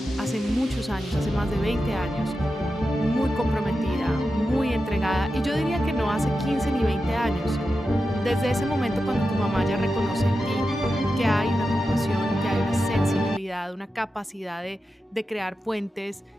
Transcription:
Already playing: analog synth pad C4 D#4 G4 C5, riser
0.06 analog synth bass C2, cello section C3, synth pluck C3
0.27 analog synth bass C3
0.48 analog synth bass C2, cello section C3, synth pluck C4
0.70 analog synth bass C2, cello section C3, synth pluck C3
0.90 analog synth bass C2, cello section C3, synth pluck C4
1.11 analog synth bass D2, double bass section D2, trombone section D3 A3, synth pluck D3, cello section F3, viola section A3 D4, analog synth pad A3 D4 A4 D5, french horn section A3 D4, violin section A4 D5 F5, impact
1.33 analog synth bass D2, double bass section D2, viola section A3, synth pluck D4
1.54 analog synth bass D2, double bass section D2, viola section F3, synth pluck F3
1.74 analog synth bass D2, double bass section D2, synth pluck D3, viola section A3
1.96 analog synth bass D2
2.17 double bass section D2, analog synth bass D3, viola section F3, synth pluck A3
2.38 analog synth bass D2, double bass section D2, synth pluck D3, cello section G3, viola section A3, violin section G5
2.60 analog synth bass D2, double bass section D2, synth pluck F3, viola section A3
2.80 analog synth bass D2, double bass section D2, synth pluck D3, trombone section D3 A3, cello section A3, french horn section A3 D4, viola section A3, violin section A5
3.02 double bass section D2, analog synth bass D3, synth pluck A3, viola section A3
3.23 analog synth bass D2, double bass section D2, viola section F3, synth pluck D4
3.44 analog synth bass D2, double bass section D2, synth pluck D3, viola section A3
3.65 double bass section D2, analog synth bass D2, synth pluck F3, viola section A3, cello section A#3, violin section A#5
3.86 analog synth bass D2, double bass section D2, viola section F3, synth pluck D4
3.93 cello section C4, violin section C6
4.07 analog synth bass D2, double bass section D2, synth pluck D3, viola section A3
4.21 cello section A#3, violin section A#5
4.27 analog synth bass D2, double bass section D2, viola section A3, synth pluck D4
4.49 analog synth bass D2, double bass section D2, synth pluck D3, trombone section D3 A3, cello section A3, french horn section A3 D4, analog synth pad A3 D4 A4 D5, viola section A3 D4, violin section A4 D5 A5
4.70 analog synth bass D2, double bass section D2, viola section A3, synth pluck D4
4.91 analog synth bass D2, double bass section D2, synth pluck F3, viola section F3
5.13 analog synth bass D2, double bass section D2, synth pluck D3, viola section A3
5.34 analog synth bass D2, cello section G3, violin section G5
5.55 double bass section D2, analog synth bass D3, viola section F3, synth pluck A3
5.62 cello section A3, violin section A5
5.76 analog synth bass D2, double bass section D2, synth pluck D3, viola section A3
5.91 cello section A3, violin section A5
5.97 analog synth bass D2, double bass section D2, synth pluck F3, viola section A3
6.18 analog synth bass D2, double bass section D2, synth pluck D3, trombone section D3 A3, cello section G3, viola section A3, french horn section A3 D4, violin section G5
6.39 double bass section D2, analog synth bass D3, synth pluck A3, viola section A3
6.61 analog synth bass D2, double bass section D2, viola section F3, synth pluck D4
6.81 analog synth bass D2, double bass section D2, synth pluck D3, viola section A3
7.03 analog synth bass D2, double bass section D2, synth pluck F3, cello section F3, viola section A3, violin section F5
7.24 analog synth bass D2, double bass section D2, viola section F3, synth pluck D4
7.45 analog synth bass D2, double bass section D2, synth pluck D3, viola section A3
7.67 analog synth bass D2, double bass section D2, viola section A3, synth pluck D4
7.87 double bass section G1, analog synth bass G2, analog synth pad A#2 D4 G4 D5, trombone section D3 G3, synth pluck G3, cello section G3, viola section A#3 D4, french horn section A#3 D4, violin section G4 D5 G5
8.09 double bass section G1, analog synth bass G2, viola section A#3, synth pluck G4
8.30 double bass section G1, analog synth bass G2, viola section G3, synth pluck A#3
8.51 double bass section G1, analog synth bass G2, synth pluck G3, viola section A#3
8.72 analog synth bass G2
8.92 double bass section G1, analog synth bass G3, viola section G3, synth pluck D4
9.14 double bass section G1, analog synth bass G2, synth pluck G3, cello section A3, viola section A#3, violin section A5
9.35 double bass section G1, analog synth bass G2, viola section A#3, synth pluck A#3
9.56 double bass section G1, analog synth bass G2, trombone section D3 G3, synth pluck G3, viola section A#3, french horn section A#3 D4, cello section A#3, violin section A#5
9.77 double bass section G1, analog synth bass G3, viola section A#3, synth pluck D4
9.98 double bass section G1, analog synth bass G2, viola section G3, synth pluck G4
10.19 double bass section G1, analog synth bass G2, synth pluck G3, viola section A#3
10.40 double bass section G1, analog synth bass G2, synth pluck A#3, viola section A#3, cello section C4, violin section C6
10.62 double bass section G1, analog synth bass G2, viola section G3, synth pluck G4
10.69 cello section D4, violin section D6
10.83 double bass section G1, analog synth bass G2, synth pluck G3, viola section A#3
10.96 cello section C4, violin section C6
11.04 double bass section G1, analog synth bass G2, viola section A#3, synth pluck G4
11.24 double bass section G1, analog synth bass G2, analog synth pad A#2 D4 G4 D5, trombone section D3 G3, synth pluck G3, viola section A#3 D4, french horn section A#3 D4, cello section A#3, violin section G4 D5 A#5
11.46 double bass section G1, analog synth bass G2, viola section A#3, synth pluck G4
11.67 double bass section G1, analog synth bass G2, viola section G3, synth pluck A#3
11.88 double bass section G1, analog synth bass G2, synth pluck G3, viola section A#3
12.09 analog synth bass G2, cello section A3, violin section A5
12.31 double bass section G1, analog synth bass G3, viola section G3, synth pluck D4
12.38 cello section A#3, violin section A#5
12.51 double bass section G1, analog synth bass G2, synth pluck G3, viola section A#3
12.66 cello section A#3, violin section A#5
12.73 double bass section G1, analog synth bass G2, synth pluck A#3, viola section A#3
12.94 double bass section G1, analog synth bass G2, french horn section A#2 D4, trombone section D3 G3, synth pluck G3, cello section A3, viola section A#3, violin section A5
13.15 double bass section G1, analog synth bass G3, viola section A#3, synth pluck D4

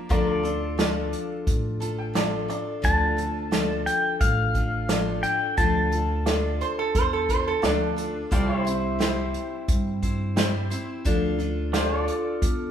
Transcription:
0.09 upright bass D2, steel-string acoustic guitar D3 F3 D4 F4 A4, pedal steel guitar F4 A#4 D5, kick, closed hi-hat
0.31 pedal steel guitar A4
0.43 steel-string acoustic guitar D4 F4 A4, closed hi-hat
0.78 steel-string acoustic guitar F3 D4 F4 A4, grand piano F4 A4 D5, snare, closed hi-hat
1.13 closed hi-hat
1.47 upright bass A1, kick, closed hi-hat
1.80 steel-string acoustic guitar D4 F4 A4, grand piano A5, closed hi-hat
1.99 grand piano G5
2.13 steel-string acoustic guitar F3 D4 F4 A4, grand piano F4 A4 D5 F5, snare, closed hi-hat
2.48 steel-string acoustic guitar D4 F4 A4, grand piano D5, closed hi-hat
2.82 upright bass D2, steel-string acoustic guitar D3 F3 D4 F4 A4, pedal steel guitar A5, kick, closed hi-hat
3.17 steel-string acoustic guitar D4 F4 A4, closed hi-hat
3.51 steel-string acoustic guitar F3 D4 F4 A4, grand piano F4 A4 D5, snare, closed hi-hat
3.86 pedal steel guitar G5, closed hi-hat
4.21 upright bass A1, pedal steel guitar F5, kick, closed hi-hat
4.54 steel-string acoustic guitar D4 F4 A4, kick, closed hi-hat
4.88 steel-string acoustic guitar F3 D4 F4 A4, grand piano F4 A4 D5, snare, closed hi-hat
5.23 steel-string acoustic guitar D4 F4 A4, pedal steel guitar G5, closed hi-hat
5.57 upright bass D2, steel-string acoustic guitar D3 F3 D4 F4 A4, pedal steel guitar A5, kick, closed hi-hat
5.91 steel-string acoustic guitar D4 F4 A4, closed hi-hat
6.26 steel-string acoustic guitar D4 F4 A4, grand piano F4 A4 D5, snare, closed hi-hat
6.61 resonator guitar played with a steel bar C5, closed hi-hat
6.79 resonator guitar played with a steel bar A4
6.95 upright bass E2, resonator guitar played with a steel bar C5, kick, closed hi-hat
7.13 resonator guitar played with a steel bar A4
7.29 steel-string acoustic guitar D4 F4 A4, resonator guitar played with a steel bar C5, kick, closed hi-hat
7.48 resonator guitar played with a steel bar A4
7.62 upright bass D2, steel-string acoustic guitar F3 D4 F4 A4, resonator guitar played with a steel bar D4, grand piano F4 A4 D5, snare, closed hi-hat
7.96 steel-string acoustic guitar D4 F4 A4, closed hi-hat
8.31 upright bass C2, steel-string acoustic guitar C3 G3 C4 E4 C5, pedal steel guitar F4 A4 D5, kick, closed hi-hat
8.52 pedal steel guitar E4
8.58 pedal steel guitar G4 C5
8.65 steel-string acoustic guitar C4 E4 C5, closed hi-hat
8.99 steel-string acoustic guitar G3 C4 E4 C5, grand piano E4 G4 C5, snare, closed hi-hat
9.34 closed hi-hat
9.68 upright bass G2, kick, closed hi-hat
10.02 steel-string acoustic guitar C4 E4 C5, kick, closed hi-hat
10.36 steel-string acoustic guitar G3 C4 E4 C5, grand piano E4 G4 C5, snare, closed hi-hat
10.70 steel-string acoustic guitar C4 E4 C5, closed hi-hat
11.05 upright bass D2, steel-string acoustic guitar D3 F3 D4 F4 A4, kick, closed hi-hat
11.39 steel-string acoustic guitar D4 F4 A4, closed hi-hat
11.73 steel-string acoustic guitar D4 F4 A4, grand piano F4 A4 D5, pedal steel guitar F4 G4 C5, snare, closed hi-hat
11.99 pedal steel guitar A4 D5
12.08 closed hi-hat
12.42 upright bass E2, kick, closed hi-hat

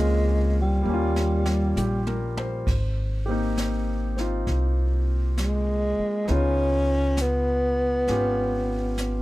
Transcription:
Already playing: upright bass C#2, tenor saxophone G#3, grand piano A#3 C4 C#4 F4
0.61 tenor saxophone G3
0.82 upright bass D#2, grand piano G3 A#3
0.89 grand piano C#4
0.94 grand piano F4
1.16 snare
1.46 snare
1.76 upright bass A#1, grand piano G4, hi-hat pedal, high tom
2.07 grand piano A#4, high tom
2.37 grand piano C5, high tom
2.67 upright bass G#1, brush sweep, kick, snare, ride
3.26 grand piano A#3 C4 G4
3.31 grand piano D#4
3.58 snare, hi-hat pedal
4.17 grand piano C4 D#4 F4, snare
4.47 upright bass C2, brush sweep, snare
5.38 tenor saxophone G#3, snare, hi-hat pedal
5.99 muted upright bass stroke
6.25 upright bass C#2, grand piano B3 D#4 G#4, brush sweep, snare
6.30 tenor saxophone C#4, grand piano F4
7.17 snare, hi-hat pedal
7.21 tenor saxophone B3
8.07 upright bass G#1, grand piano C#4 F4 G4, brush sweep, snare
8.98 snare, hi-hat pedal

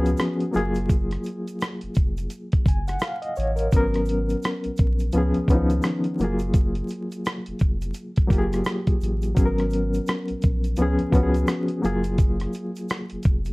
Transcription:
Already playing: sub bass C#2, reed electric piano F3 B3 C#4 F#4 G#4
0.06 closed hi-hat, shaker
0.17 cross-stick, closed hi-hat, shaker
0.40 closed hi-hat
0.51 sub bass F#1, reed electric piano F#3 A#3 F4, shaker
0.56 reed electric piano G#4, closed hi-hat
0.75 closed hi-hat, shaker
0.89 kick, closed hi-hat, shaker
1.11 cross-stick, closed hi-hat
1.24 closed hi-hat, shaker
1.48 closed hi-hat, shaker
1.61 cross-stick, closed hi-hat, shaker
1.81 sub bass F1, closed hi-hat
1.95 sub bass F1, kick, closed hi-hat, shaker
2.17 closed hi-hat, shaker
2.30 closed hi-hat, shaker
2.52 sub bass F#1, kick, closed hi-hat
2.66 sub bass F#1, reed electric piano G#5, kick, closed hi-hat, shaker
2.88 reed electric piano F#5, cross-stick, closed hi-hat, shaker
3.00 reed electric piano F5, cross-stick, closed hi-hat, shaker
3.22 reed electric piano D#5, closed hi-hat
3.36 sub bass A1, reed electric piano C#5, closed hi-hat, shaker
3.56 reed electric piano A#4, closed hi-hat, shaker
3.72 sub bass G#1, reed electric piano F#3 B3 C#4, kick, closed hi-hat, shaker
3.76 reed electric piano A#4
3.94 cross-stick, closed hi-hat
4.05 closed hi-hat, shaker
4.29 closed hi-hat, shaker
4.42 cross-stick, closed hi-hat, shaker
4.64 sub bass A#1, closed hi-hat
4.77 sub bass A#1, kick, closed hi-hat, shaker
4.99 closed hi-hat, shaker
5.12 sub bass C#2, reed electric piano F3 B3 C#4, closed hi-hat, shaker
5.18 reed electric piano G#4
5.34 sub bass C#2, closed hi-hat
5.48 sub bass C#2, reed electric piano D#3 B3 C#4, kick, closed hi-hat, shaker
5.53 reed electric piano F3 D#4
5.70 closed hi-hat, shaker
5.82 cross-stick, closed hi-hat, shaker
6.04 closed hi-hat
6.19 sub bass F#1, reed electric piano F#3 A#3 F4, closed hi-hat, shaker
6.24 reed electric piano G#4
6.39 closed hi-hat, shaker
6.54 kick, closed hi-hat, shaker
6.75 closed hi-hat
6.88 closed hi-hat, shaker
7.12 closed hi-hat, shaker
7.25 cross-stick, closed hi-hat, shaker
7.46 sub bass F1, closed hi-hat
7.59 sub bass F1, kick, closed hi-hat, shaker
7.82 closed hi-hat, shaker
7.94 closed hi-hat, shaker
8.16 sub bass F#1, kick, closed hi-hat
8.27 sub bass F#1, reed electric piano F#3 A#3 F4, kick, shaker
8.32 reed electric piano G4, closed hi-hat
8.38 reed electric piano G#4
8.53 cross-stick, closed hi-hat, shaker
8.64 cross-stick, closed hi-hat, shaker
8.87 kick, closed hi-hat
9.01 sub bass A1, closed hi-hat, shaker
9.22 closed hi-hat, shaker
9.35 sub bass G#1, reed electric piano F#3 B3 C#4, kick, closed hi-hat, shaker
9.39 reed electric piano G#4
9.46 reed electric piano A#4
9.58 cross-stick, closed hi-hat
9.70 closed hi-hat, shaker
9.94 closed hi-hat, shaker
10.07 cross-stick, closed hi-hat, shaker
10.28 sub bass A#1, closed hi-hat
10.42 sub bass A#1, kick, closed hi-hat, shaker
10.64 closed hi-hat, shaker
10.76 sub bass C#2, reed electric piano F3 B3, closed hi-hat, shaker
10.81 reed electric piano C#4 G#4
10.99 sub bass C#2, closed hi-hat
11.12 sub bass C#2, reed electric piano F3 B3 C#4, kick, closed hi-hat, shaker
11.16 reed electric piano F#4
11.23 reed electric piano G#4
11.34 closed hi-hat, shaker
11.47 cross-stick, closed hi-hat, shaker
11.68 closed hi-hat
11.82 sub bass F#1, reed electric piano F#3 A#3 F4 G#4, closed hi-hat, shaker
12.04 closed hi-hat, shaker
12.18 kick, closed hi-hat, shaker
12.40 cross-stick, closed hi-hat
12.53 closed hi-hat, shaker
12.76 closed hi-hat, shaker
12.89 cross-stick, closed hi-hat, shaker
13.10 sub bass F1, closed hi-hat
13.23 sub bass F1, kick, closed hi-hat, shaker
13.45 closed hi-hat, shaker

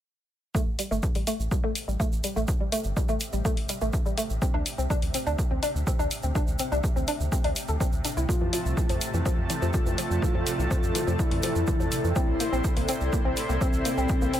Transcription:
0.55 synth drone A2 C3, synth pluck A3, ambient pad G4, kick, shaker
0.67 analog synth bass A1
0.71 ambient pad C5
0.79 synth pluck G3, open hi-hat, shaker
0.91 analog synth bass G1, synth pluck A3, shaker
1.03 kick, shaker
1.15 analog synth bass A1, synth pluck G3, open hi-hat, shaker
1.27 synth pluck A3, open hi-hat, shaker
1.36 analog synth bass A1, ambient pad E5
1.40 shaker
1.51 synth pluck G3, kick, shaker
1.64 analog synth bass A1, synth pluck A3
1.75 open hi-hat, shaker
1.88 analog synth bass A1, synth pluck G3, shaker
2.00 synth pluck A3, kick, shaker
2.12 analog synth bass A1, shaker
2.24 synth pluck G3, open hi-hat, shaker
2.36 analog synth bass A1, synth pluck A3, shaker
2.48 kick, shaker
2.60 analog synth bass A1, synth pluck G3
2.72 synth pluck A3, open hi-hat, shaker
2.84 analog synth bass G1, shaker
2.97 synth pluck G3, kick, shaker
3.09 analog synth bass A1, synth pluck A3, shaker
3.20 open hi-hat, shaker
3.33 analog synth bass A1, synth pluck G3, shaker
3.45 synth pluck A3, kick, shaker
3.57 analog synth bass A1, open hi-hat
3.69 synth pluck G3, open hi-hat, shaker
3.81 analog synth bass A1, synth pluck A3, shaker
3.93 kick, shaker
4.06 analog synth bass A1, synth pluck G3, shaker
4.17 synth pluck A3, open hi-hat, shaker
4.30 analog synth bass A1, shaker
4.42 synth pluck C4, kick, shaker
4.54 analog synth bass D2, synth pluck D4
4.66 open hi-hat, shaker
4.78 analog synth bass C2, synth pluck C4, shaker
4.90 synth pluck D4, kick, shaker
5.02 analog synth bass D2, open hi-hat, shaker
5.14 synth pluck C4, open hi-hat, shaker
5.27 analog synth bass D2, synth pluck D4, shaker
5.38 kick, shaker
5.51 analog synth bass D2, synth pluck C4
5.63 synth pluck D4, open hi-hat, shaker
5.75 analog synth bass D2, shaker
5.87 synth pluck C4, kick, shaker
5.99 analog synth bass D2, synth pluck D4, shaker
6.11 open hi-hat, shaker
6.23 analog synth bass D2, synth pluck C4, shaker
6.35 synth pluck D4, kick, shaker
6.47 analog synth bass D2, shaker
6.59 synth pluck C4, open hi-hat, shaker
6.72 analog synth bass C2, synth pluck D4, shaker
6.84 kick, shaker
6.96 analog synth bass D2, synth pluck C4, shaker
7.08 synth pluck D4, open hi-hat, shaker
7.20 analog synth bass D2, shaker
7.32 synth pluck C4, kick, shaker
7.44 analog synth bass D2, synth pluck D4, open hi-hat
7.56 open hi-hat, shaker
7.68 analog synth bass D2, synth pluck A4, shaker
7.80 synth pluck C4, kick, shaker
7.92 analog synth bass D2, shaker
8.05 synth pluck D4, open hi-hat, shaker
8.17 analog synth bass C2, synth pluck E4, shaker
8.29 analog synth pad C3 A3 A5, soft synth lead F4, kick, shaker
8.41 analog synth bass F2, synth pluck E3
8.53 synth pluck F3, open hi-hat, shaker
8.60 ambient pad D5
8.65 analog synth bass C2, ambient pad A4, shaker
8.77 synth pluck E3, kick, shaker
8.89 analog synth bass F2, synth pluck F3, open hi-hat, shaker
9.01 open hi-hat, shaker
9.14 analog synth bass F2, synth pluck E3, shaker
9.26 synth pluck F3, kick, shaker
9.38 analog synth bass F2
9.50 synth pluck E3, open hi-hat, shaker
9.62 analog synth bass F2, synth pluck F3, shaker
9.73 soft synth lead F4, kick, shaker
9.86 analog synth bass F2, synth pluck E3, shaker
9.98 synth pluck F3, open hi-hat, shaker
10.11 analog synth bass F2, shaker
10.22 synth pluck E3, kick, shaker
10.35 analog synth bass F2, synth pluck F3
10.47 open hi-hat, shaker
10.59 analog synth bass C2, synth pluck E3, shaker
10.71 synth pluck F3, kick, shaker
10.83 analog synth bass F2, shaker
10.95 synth pluck E3, open hi-hat, shaker
11.07 analog synth bass F2, synth pluck F3, shaker
11.19 soft synth lead E4, kick, shaker
11.31 analog synth bass F2, synth pluck E3, open hi-hat
11.43 synth pluck F3, open hi-hat, shaker
11.55 analog synth bass F2, shaker
11.67 synth pluck E3, kick, shaker
11.80 analog synth bass F2, synth pluck F3, shaker
11.92 open hi-hat, shaker
12.04 analog synth bass F2, synth pluck E3, shaker
12.16 analog synth pad C3 E4 C5, synth pluck C4, soft synth lead E4, kick, shaker
12.28 analog synth bass C2
12.40 synth pluck A#3, open hi-hat, shaker
12.52 analog synth bass A#1, synth pluck C4, shaker
12.64 kick, shaker
12.77 analog synth bass C2, synth pluck A#3, open hi-hat, shaker
12.88 synth pluck C4, open hi-hat, shaker
13.01 analog synth bass C2, shaker
13.13 synth pluck A#3, kick, shaker
13.25 analog synth bass C2, synth pluck C4
13.37 open hi-hat, shaker
13.49 analog synth bass C2, synth pluck A#3, shaker
13.61 synth pluck C4, soft synth lead C4, kick, shaker
13.73 analog synth bass C2, shaker
13.85 synth pluck A#3, open hi-hat, shaker
13.97 analog synth bass C2, synth pluck C4, shaker
14.08 kick, shaker
14.22 analog synth bass C2, synth pluck A#3, shaker
14.34 synth pluck C4, open hi-hat, shaker

